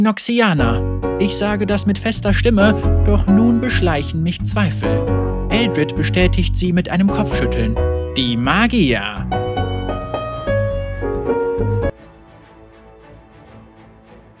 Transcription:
0.58 upright bass F#1, upright piano C#4 F#4 A#4
1.02 upright bass A#1, upright piano C#4 F#4 A#4
1.47 upright bass G#1
1.71 upright bass F#1
2.15 upright bass A#1
2.27 upright bass F#1
2.59 upright bass F1, upright piano C#4 F#4 G#4
2.82 upright bass E1, upright piano C#4 E4 G#4
3.27 upright bass G#1, upright piano C#4 E4 F#4
3.72 upright bass F#1
3.95 upright bass E1
4.39 upright bass G#1
4.51 upright bass G#1
4.83 upright bass G1, upright piano C#4 E4 B4
5.07 upright bass F#1, upright piano C#4 F#4 A#4
5.50 upright bass A#1, upright piano C#4 F#4 G#4
5.57 upright piano A#4
5.96 upright bass G#1
6.20 upright bass F#1
6.64 upright bass A#1
6.76 upright bass C#2
7.08 upright bass C2, upright piano C#4 F#4 G#4
7.31 upright bass B1, upright piano D#4 F#4 B4
7.76 upright bass D#2, upright piano D#4 F#4 B4
8.20 upright bass C#2
8.44 upright bass B1
8.89 upright bass D#2
9.17 upright bass B1
9.32 upright bass G#1, upright piano D#4 F#4 B4, grand piano F#5
9.45 upright bass G1
9.56 upright bass F#1, upright piano C#4 F#4 A4, grand piano F#5
9.62 upright piano A#4
9.89 grand piano D#5
10.01 upright bass A#1
10.14 grand piano D#5
10.47 upright bass G#1, grand piano C#5
10.71 upright bass F#1
11.01 upright piano C#4 F#4 A#4, grand piano G#4
11.14 upright bass A#1
11.25 upright piano C#4 F#4 A#4, grand piano A#4
11.42 muted upright bass stroke
11.58 upright bass G#1, grand piano A#4
11.82 upright bass E1, upright piano C#4 E4 G#4, grand piano C#5

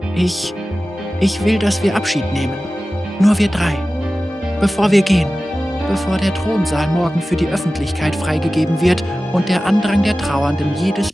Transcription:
Already playing: grand piano F3 D#4 G4 G#4, french horn section F3 G#3 C4 D#4 F4
0.02 picked electric bass F2, clean electric guitar G#3 D#4 G4
0.15 grand piano F3 D#4 G4 G#4, muted clean electric guitar stroke
0.29 string section D#4 C5 G5, muted clean electric guitar stroke
0.42 grand piano F3 D#4 G4 G#4, picked electric bass F3, muted clean electric guitar stroke
0.56 clean electric guitar G#3 D#4 G4
0.70 picked electric bass F2, muted clean electric guitar stroke
0.84 picked electric bass F3, muted clean electric guitar stroke
0.98 grand piano F3 D#4 G4 G#4, clean electric guitar G#3 D#4 G4
1.11 picked electric bass F2, muted clean electric guitar stroke
1.26 picked electric bass E2, muted clean electric guitar stroke
1.39 picked electric bass F2, grand piano F3 D#4 G4 G#4, clean electric guitar G#3 D#4 G4, french horn section D5
1.53 muted clean electric guitar stroke
1.66 muted clean electric guitar stroke
1.79 picked electric bass G2, grand piano F3 D#4 G4 G#4, clean electric guitar G#3 D#4 G4
2.08 muted clean electric guitar stroke
2.21 picked electric bass F2, clean electric guitar G#3 D#4 G4
2.35 grand piano F3 D#4 G4 G#4, muted clean electric guitar stroke
2.49 muted clean electric guitar stroke
2.63 grand piano F3 D#4 G4 G#4, picked electric bass F3, muted clean electric guitar stroke
2.76 clean electric guitar G#3 D#4 G4
2.90 picked electric bass F2, muted clean electric guitar stroke
3.04 picked electric bass F3, clean electric guitar G#3 D#4 G4
3.18 grand piano F3 D#4 G4 G#4, muted clean electric guitar stroke
3.31 picked electric bass F2, muted clean electric guitar stroke
3.46 picked electric bass D2, clean electric guitar G#3 D#4 G4
3.59 picked electric bass D#2, grand piano D#3 D#4 G4 D5, french horn section D#3 G3 A#3 A#4 D5, clean electric guitar A#3 D4 G4, trombone D4, string section G4 G5
3.73 muted clean electric guitar stroke
3.87 trombone C4, muted clean electric guitar stroke
4.01 picked electric bass F2, grand piano D#3 D#4 G4 D5, clean electric guitar A#3 D4 G4
4.28 grand piano D#3 D#4 G4 D5, muted clean electric guitar stroke
4.42 picked electric bass D#2, clean electric guitar A#3 D4 G4, trombone A#3
4.56 grand piano D#3 D#4 G4 D5, muted clean electric guitar stroke
4.69 trombone G3, muted clean electric guitar stroke, muted picked electric bass stroke
4.83 picked electric bass D#3, muted clean electric guitar stroke
4.97 clean electric guitar A#3 D4 G4
5.11 picked electric bass D#2, grand piano D#3 D#4 G4 D5, trombone A#3, muted clean electric guitar stroke
5.24 picked electric bass D#3, muted clean electric guitar stroke
5.38 grand piano D#3 D#4 G4 D5, clean electric guitar A#3 D4 G4
5.52 picked electric bass D#2, trombone C4, muted clean electric guitar stroke
5.66 picked electric bass D2, muted clean electric guitar stroke
5.79 picked electric bass D#2, grand piano D#3 D#4 G4 D5, clean electric guitar A#3 D4 G4, trombone D4, french horn section D#4
5.94 muted clean electric guitar stroke
6.08 trombone D#4, muted clean electric guitar stroke
6.21 picked electric bass F2, grand piano D#3 D#4 G4 D5, clean electric guitar A#3 D4 G4
6.48 grand piano D#3 D#4 G4 D5, muted clean electric guitar stroke
6.62 picked electric bass D#2, clean electric guitar A#3 D4 G4
6.76 grand piano D#3 D#4 G4 D5, muted clean electric guitar stroke
6.90 muted clean electric guitar stroke, muted picked electric bass stroke
7.04 picked electric bass D#3, muted clean electric guitar stroke
7.17 clean electric guitar A#3 D4 G4
7.30 picked electric bass D#2, grand piano D#3 D#4 G4 A#4, muted clean electric guitar stroke
7.46 picked electric bass D#3, clean electric guitar A#3 D4 G4
7.58 grand piano D#3 D#4 G4 D5, muted clean electric guitar stroke
7.73 picked electric bass D#2, muted clean electric guitar stroke
7.87 picked electric bass E2, clean electric guitar A#3 D4 G4
7.99 picked electric bass F2, french horn section D#3 F3 C4, grand piano F3 D#4 G4 G#4, clean electric guitar G#3 D#4 G4, trombone D4, string section F4 G#5
8.16 muted clean electric guitar stroke
8.29 trombone C4, muted clean electric guitar stroke
8.41 picked electric bass G2, grand piano F3 D#4 G4 G#4, clean electric guitar G#3 D#4 G4
8.68 grand piano F3 D#4 G4 G#4, muted clean electric guitar stroke
8.83 picked electric bass F2, clean electric guitar G#3 D#4 G4, trombone A#3
8.95 grand piano F3 D#4 F4 G#4, muted clean electric guitar stroke
9.10 picked electric bass C3, trombone G3, muted clean electric guitar stroke
9.24 muted clean electric guitar stroke
9.38 clean electric guitar G#3 D#4 G4
9.50 grand piano F3 D#4 G4 G#4, trombone A#3, muted clean electric guitar stroke
9.65 picked electric bass F3, muted clean electric guitar stroke
9.78 grand piano F3 D#4 G4 G#4, clean electric guitar G#3 D#4 G4
9.93 picked electric bass F2, trombone C4, muted clean electric guitar stroke
10.06 picked electric bass E2, muted clean electric guitar stroke
10.19 picked electric bass F2, grand piano F3 D#4 G4 G#4, clean electric guitar G#3 D#4 G4, trombone D4
10.34 muted clean electric guitar stroke
10.48 trombone D#4, muted clean electric guitar stroke
10.61 picked electric bass G2, grand piano F3 D#4 G4 G#4, clean electric guitar G#3 D#4 G4
10.88 grand piano F3 D#4 G4 G#4, muted clean electric guitar stroke
11.03 picked electric bass F2, clean electric guitar G#3 D#4 G4

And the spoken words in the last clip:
ich. Ich will, dass wir Abschied nehmen. Nur wir drei. Bevor wir gehen bevor der Thronsaal morgen für die Öffentlichkeit freigegeben wird und der Andrang der Trauernden jedes